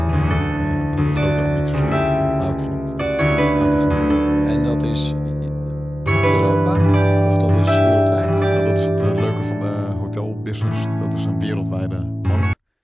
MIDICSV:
0, 0, Header, 1, 2, 480
1, 0, Start_track
1, 0, Key_signature, 2, "major"
1, 0, Tempo, 834492
1, 182, Time_signature, 4, 2, 24, 8
1, 666, Tempo, 762389
1, 1146, Tempo, 725514
1, 3066, Tempo, 705053
1, 4506, Tempo, 727273
1, 5466, Tempo, 775194
1, 5946, Tempo, 809717
1, 7940, End_track
2, 0, Start_track
2, 0, Title_t, "Harp"
2, 0, Program_c, 0, 46
2, 0, Note_on_c, 0, 33, 65
2, 0, Note_on_c, 0, 40, 50
2, 0, Note_on_c, 0, 61, 55
2, 0, Note_on_c, 0, 64, 52
2, 0, Note_on_c, 0, 69, 57
2, 0, Note_on_c, 0, 73, 57
2, 0, Note_on_c, 0, 76, 68
2, 51, Note_on_c, 0, 52, 53
2, 74, Note_on_c, 0, 38, 55
2, 94, Note_on_c, 0, 54, 47
2, 125, Note_on_c, 0, 57, 48
2, 148, Note_on_c, 0, 66, 46
2, 168, Note_off_c, 0, 69, 0
2, 175, Note_on_c, 0, 69, 78
2, 185, Note_on_c, 0, 62, 58
2, 193, Note_off_c, 0, 52, 0
2, 194, Note_off_c, 0, 40, 0
2, 195, Note_off_c, 0, 61, 0
2, 196, Note_off_c, 0, 76, 0
2, 198, Note_off_c, 0, 64, 0
2, 199, Note_off_c, 0, 33, 0
2, 199, Note_off_c, 0, 73, 0
2, 553, Note_off_c, 0, 38, 0
2, 560, Note_on_c, 0, 38, 56
2, 579, Note_off_c, 0, 54, 0
2, 586, Note_on_c, 0, 54, 45
2, 603, Note_off_c, 0, 57, 0
2, 610, Note_on_c, 0, 57, 48
2, 663, Note_off_c, 0, 66, 0
2, 669, Note_on_c, 0, 66, 61
2, 671, Note_on_c, 0, 74, 84
2, 1029, Note_on_c, 0, 37, 55
2, 1057, Note_on_c, 0, 55, 49
2, 1081, Note_off_c, 0, 57, 0
2, 1089, Note_on_c, 0, 57, 48
2, 1106, Note_off_c, 0, 38, 0
2, 1118, Note_on_c, 0, 64, 51
2, 1121, Note_off_c, 0, 54, 0
2, 1142, Note_on_c, 0, 76, 87
2, 1152, Note_on_c, 0, 67, 65
2, 1167, Note_off_c, 0, 62, 0
2, 1167, Note_off_c, 0, 74, 0
2, 1168, Note_off_c, 0, 66, 0
2, 1856, Note_on_c, 0, 74, 89
2, 1861, Note_on_c, 0, 66, 66
2, 1979, Note_off_c, 0, 64, 0
2, 1984, Note_on_c, 0, 73, 82
2, 1987, Note_on_c, 0, 64, 63
2, 1994, Note_on_c, 0, 38, 57
2, 2022, Note_on_c, 0, 54, 50
2, 2045, Note_off_c, 0, 57, 0
2, 2052, Note_on_c, 0, 57, 47
2, 2057, Note_off_c, 0, 37, 0
2, 2072, Note_off_c, 0, 55, 0
2, 2111, Note_on_c, 0, 71, 92
2, 2117, Note_off_c, 0, 76, 0
2, 2121, Note_off_c, 0, 67, 0
2, 2121, Note_on_c, 0, 62, 73
2, 2123, Note_off_c, 0, 64, 0
2, 2186, Note_off_c, 0, 73, 0
2, 2449, Note_off_c, 0, 38, 0
2, 2457, Note_on_c, 0, 38, 63
2, 2488, Note_off_c, 0, 54, 0
2, 2496, Note_on_c, 0, 54, 48
2, 2517, Note_off_c, 0, 57, 0
2, 2525, Note_on_c, 0, 57, 53
2, 2578, Note_off_c, 0, 69, 0
2, 2580, Note_off_c, 0, 62, 0
2, 2586, Note_on_c, 0, 62, 55
2, 2588, Note_on_c, 0, 69, 79
2, 2927, Note_off_c, 0, 71, 0
2, 3906, Note_on_c, 0, 43, 62
2, 3916, Note_on_c, 0, 73, 91
2, 3922, Note_on_c, 0, 64, 69
2, 3941, Note_on_c, 0, 52, 52
2, 3967, Note_on_c, 0, 55, 50
2, 3987, Note_off_c, 0, 38, 0
2, 4007, Note_off_c, 0, 54, 0
2, 4022, Note_off_c, 0, 57, 0
2, 4025, Note_on_c, 0, 71, 88
2, 4030, Note_off_c, 0, 62, 0
2, 4038, Note_on_c, 0, 62, 69
2, 4052, Note_off_c, 0, 66, 0
2, 4053, Note_off_c, 0, 69, 0
2, 4117, Note_off_c, 0, 73, 0
2, 4369, Note_off_c, 0, 43, 0
2, 4377, Note_on_c, 0, 43, 65
2, 4401, Note_off_c, 0, 52, 0
2, 4409, Note_on_c, 0, 52, 51
2, 4431, Note_off_c, 0, 55, 0
2, 4439, Note_on_c, 0, 55, 50
2, 4462, Note_off_c, 0, 62, 0
2, 4470, Note_on_c, 0, 62, 48
2, 4476, Note_off_c, 0, 74, 0
2, 4505, Note_on_c, 0, 74, 92
2, 4516, Note_on_c, 0, 67, 68
2, 4861, Note_off_c, 0, 43, 0
2, 4869, Note_on_c, 0, 43, 59
2, 4889, Note_off_c, 0, 52, 0
2, 4897, Note_on_c, 0, 52, 49
2, 4923, Note_off_c, 0, 55, 0
2, 4931, Note_on_c, 0, 55, 49
2, 4950, Note_off_c, 0, 62, 0
2, 4958, Note_on_c, 0, 62, 48
2, 4986, Note_off_c, 0, 67, 0
2, 4990, Note_on_c, 0, 76, 94
2, 4994, Note_on_c, 0, 67, 75
2, 5352, Note_off_c, 0, 43, 0
2, 5359, Note_on_c, 0, 43, 55
2, 5384, Note_off_c, 0, 52, 0
2, 5392, Note_on_c, 0, 52, 45
2, 5413, Note_off_c, 0, 55, 0
2, 5420, Note_on_c, 0, 55, 46
2, 5446, Note_off_c, 0, 62, 0
2, 5454, Note_on_c, 0, 62, 46
2, 5473, Note_off_c, 0, 74, 0
2, 5479, Note_off_c, 0, 67, 0
2, 5480, Note_on_c, 0, 74, 84
2, 5486, Note_on_c, 0, 67, 65
2, 5840, Note_on_c, 0, 45, 48
2, 5870, Note_on_c, 0, 54, 41
2, 5916, Note_off_c, 0, 43, 0
2, 5931, Note_off_c, 0, 52, 0
2, 5944, Note_off_c, 0, 55, 0
2, 5951, Note_on_c, 0, 69, 66
2, 5957, Note_off_c, 0, 62, 0
2, 5961, Note_off_c, 0, 71, 0
2, 5964, Note_on_c, 0, 62, 51
2, 5968, Note_off_c, 0, 64, 0
2, 5970, Note_off_c, 0, 76, 0
2, 5975, Note_off_c, 0, 67, 0
2, 6794, Note_off_c, 0, 45, 0
2, 6801, Note_on_c, 0, 45, 48
2, 6834, Note_on_c, 0, 52, 39
2, 6860, Note_on_c, 0, 57, 39
2, 6887, Note_off_c, 0, 54, 0
2, 6888, Note_on_c, 0, 61, 40
2, 6931, Note_off_c, 0, 74, 0
2, 7646, Note_off_c, 0, 62, 0
2, 7771, Note_on_c, 0, 42, 46
2, 7797, Note_on_c, 0, 54, 39
2, 7820, Note_off_c, 0, 57, 0
2, 7827, Note_on_c, 0, 57, 39
2, 7837, Note_off_c, 0, 45, 0
2, 7841, Note_off_c, 0, 61, 0
2, 7848, Note_on_c, 0, 61, 38
2, 7854, Note_off_c, 0, 52, 0
2, 7877, Note_on_c, 0, 73, 66
2, 7884, Note_on_c, 0, 66, 47
2, 7940, Note_off_c, 0, 42, 0
2, 7940, Note_off_c, 0, 54, 0
2, 7940, Note_off_c, 0, 57, 0
2, 7940, Note_off_c, 0, 61, 0
2, 7940, Note_off_c, 0, 66, 0
2, 7940, Note_off_c, 0, 69, 0
2, 7940, Note_off_c, 0, 73, 0
2, 7940, End_track
0, 0, End_of_file